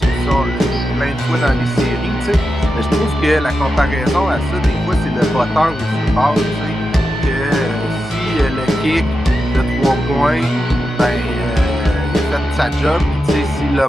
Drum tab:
CC |x---x---x---x---|x---x---x---x---|x---x---x---x---|x---x---x---x---|
SD |----o----o--o---|----o-------o---|----o-------o---|----o----o--o---|
BD |o-o-------o-----|o-o-------o-----|o-o-------o-----|o-o-------o-----|

CC |x---x---x---x---|x---x---x---x---|
SD |----o-------o---|--o-o-------o---|
BD |o-o-------o-----|o-o-------o-----|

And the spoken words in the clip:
Puis ça, on l'a vu plein de fois dans les séries. sais, Mais je trouve que la comparaison à ça, des fois, c'est le botteur au football. sais, Que euh, si le kick de trois points, ben, euh, il a fait sa job. Puis s'il l'a